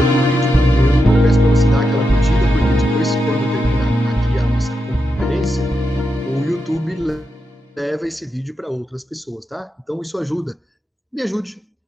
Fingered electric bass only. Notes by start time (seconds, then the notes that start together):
0.54 B1
1.06 A#1
2.09 G#1
2.61 C2
3.64 A#1
3.90 A#2
4.16 A#1
4.94 C#2
5.20 C2
5.71 C2
6.75 muted fingered electric bass stroke
7.00 A#1
7.78 muted fingered electric bass stroke
8.04 D2
8.81 C#2